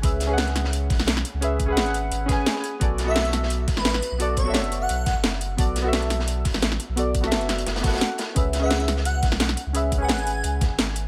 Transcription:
<<
  \new Staff \with { instrumentName = "Digital synth lead" } { \time 4/4 \key cis \phrygian \tempo 4 = 173 r1 | r1 | r8. e''8 r4. b'4 r16 | r8 cis''8 r8. fis''4 r4 r16 |
r1 | r1 | r8. e''8 r8. fis''8 r4. | r8. gis''4. r4. r16 | }
  \new Staff \with { instrumentName = "Synth stab" } { \time 4/4 \key cis \phrygian <cis' gis' b' e''>8. <cis' gis' b' fis''>2.~ <cis' gis' b' fis''>16 | <cis' gis' b' e''>8. <cis' gis' b' fis''>4.~ <cis' gis' b' fis''>16 <cis' gis' b' gis''>4. | <b fis' a' d''>8. <b fis' a' e''>2.~ <b fis' a' e''>16 | <b fis' a' d''>8. <b fis' a' e''>2.~ <b fis' a' e''>16 |
<b fis' a' d''>8. <b fis' a' e''>2.~ <b fis' a' e''>16 | <b fis' a' d''>8. <b fis' a' e''>4.~ <b fis' a' e''>16 <b fis' a' fis''>4. | <cis' gis' b' e''>8. <cis' gis' b' fis''>2.~ <cis' gis' b' fis''>16 | <cis' gis' b' e''>8. <cis' gis' b' fis''>2.~ <cis' gis' b' fis''>16 | }
  \new Staff \with { instrumentName = "Sub bass" } { \clef bass \time 4/4 \key cis \phrygian cis,2~ cis,8 b,,4 r16 cis,16~ | cis,4 gis,,4 gis,,4 r4 | b,,2~ b,,8 a,,4 r16 b,,16~ | b,,4 fis,,4 b,,8. fis,,4~ fis,,16 |
b,,2~ b,,8 a,,4 r16 b,,16~ | b,,4 fis,,4 fis,,4 r4 | cis,2~ cis,8 b,,4 r16 cis,16~ | cis,4 gis,,4 cis,8. gis,,4~ gis,,16 | }
  \new DrumStaff \with { instrumentName = "Drums" } \drummode { \time 4/4 <hh bd>8 <hh sn>8 <hh sn>16 <hh sn>16 <hh sn>16 sn16 hh8 <hh hho bd sn>16 sn16 <hh sn>16 sn16 hh8 | hh8 <hh bd>8 <hh sn>16 hh16 hh8 hh8 <hh bd sn>8 <hh sn>16 sn16 hh8 | <hh bd>8 <hh sn>8 <hh sn>16 <hh sn>16 <hh sn>16 sn16 hh8 <hh hho bd sn>16 sn16 <hh sn>16 sn16 hh8 | hh8 <hh bd>8 <hh sn>16 hh16 hh8 hh8 <hh bd sn>8 <hh sn>16 sn16 hh8 |
<hh bd>8 <hh sn>8 <hh sn>16 <hh sn>16 <hh sn>16 sn16 hh8 <hh hho bd sn>16 sn16 <hh sn>16 sn16 hh8 | hh8 <hh bd>16 sn16 <hh sn>16 hh16 <hh sn>16 hh16 <hh sn>16 <hh sn>16 <hh bd sn>32 <hh sn>32 <hh sn>32 <hh sn>32 <hh sn>8 <hh sn>16 sn16 | <hh bd>8 <hh sn>8 <hh sn>16 <hh sn>16 <hh sn>16 sn16 hh8 <hh hho bd sn>16 sn16 <hh sn>16 sn16 hh8 | hh8 <hh bd>8 <hh sn>16 hh16 hh8 hh8 <hh bd sn>8 <hh sn>16 sn16 hh8 | }
>>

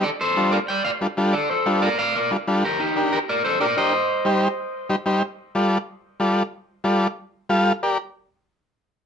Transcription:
<<
  \new Staff \with { instrumentName = "Clean electric guitar" } { \time 4/4 \key d \phrygian \tempo 4 = 185 <a' d''>8 <a' c''>4 <bes' d''>8 <d'' g''>8 <d'' f''>8 r4 | <a' d''>8 <a' c''>4 <bes' d''>8 <d'' f''>8 <bes' d''>8 r4 | <g' bes'>8 <ees' g'>4 <g' bes'>8 <bes' d''>8 <a' c''>8 <bes' d''>8 <c'' ees''>8~ | <c'' ees''>2. r4 |
r1 | r1 | r1 | }
  \new Staff \with { instrumentName = "Transistor combo organ" } { \time 4/4 \key d \phrygian r4 <g d' f' a'>8 r4. <g d' f' a'>8 <g d' f' a'>8 | r4 <g d' f' a'>8 r4. <g d' f' a'>8 <g d' f' a'>8 | r4 <d' g' bes'>8 r4. <d' g' bes'>8 <d' g' bes'>8 | r4 <g ees' g' c''>8 r4. <g ees' g' c''>8 <g ees' g' c''>8 |
r4 <g f' a' d''>8 r4. <g f' a' d''>8 r8 | r4 <g f' a' d''>8 r4. <g f' a' f''>8 r8 | <g' bes' d''>8 r2. r8 | }
>>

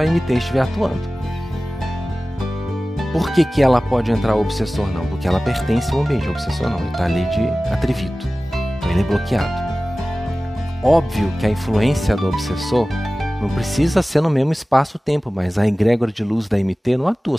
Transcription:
<<
  \new Staff \with { instrumentName = "Mandolin" } { \time 4/4 \key g \major \tempo 4 = 103 << { f'8 f'8 r2 a''4 | d'''4 a''8 g''2~ g''8 | r4 bes''16 f''16 c''16 f''16 bes''16 f''16 c''16 f''16 bes''16 f''16 c''16 f''16 | e''2 r8 c'''8 bes''8 g''8 |
f''2. r4 | r8. d'''16 b''16 d'''16 b''16 a''16 g''16 a''16 g''4 r8 | } \\ { r1 | r4. b'2~ b'8~ | b'8 r2. r8 | r2 r8 e''8 d''8 d''8 |
r1 | r1 | } >> }
  \new Staff \with { instrumentName = "Twelve-string acoustic guitar" } { \time 4/4 \key g \major <f, c f a c' f'>8 <f a c' f'>8 <f, c f a c' f'>8 <f a c' f'>8 <f a c' f'>8 <f a c' f'>8 <f, c f a c' f'>8 <f a c' f'>8 | <g b d' a'>8 <b d' a'>8 <g b d' a'>8 <b d' a'>8 <g b d' a'>8 <b d' a'>8 <g b d' a'>8 <b d' a'>8 | <d a d' fis'>8 <a d' fis'>8 <d a d' fis'>8 <a d' fis'>8 <d a d' fis'>8 <a d' fis'>8 <d a d' fis'>8 <a d' fis'>8 | <e, b, e g b e'>8 <e g b e'>8 <e, b, e g b e'>8 <e g b e'>8 <e g c' e'>8 <g c' e'>8 <c e g c' e'>8 <f a c' f'>8 |
<f, c f a c' f'>8 <f a c' f'>8 <f, c f a c' f'>8 <f a c' f'>8 <f a c' f'>8 <f a c' f'>8 <f, c f a c' f'>8 <f a c' f'>8 | <g b d' a'>8 <b d' a'>8 <g b d' a'>8 <b d' a'>8 <g b d' a'>8 <b d' a'>8 <g b d' a'>8 <b d' a'>8 | }
  \new Staff \with { instrumentName = "Fingered electric bass" } { \clef bass \time 4/4 \key g \major f,,8 f,,8 f,,8 f,,8 f,,8 f,,8 f,,8 f,,8 | g,,8 g,8 d,4 g,,8 g,,8 g,,8 g,,8 | d,8 d,8 d,8 d,8 d,8 d,8 d,8 ees,8 | e,,8 e,8 b,,4 c,8 c,8 c,8 f,,8 |
f,,8 f,,8 f,,8 f,,8 f,,8 f,,8 f,,8 fis,,8 | g,,8 g,8 d,4 g,,8 g,,8 g,,8 c,8 | }
>>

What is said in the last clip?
a MT estiver atuando. Por que, que ela pode entrar o obsessor? Não, porque ela pertence ao ambiente. O obsessor não, ele está ali de atrevido. Então ele é bloqueado. Óbvio que a influência do obsessor não precisa ser no mesmo espaço-tempo, mas a egrégora de luz da MT não atua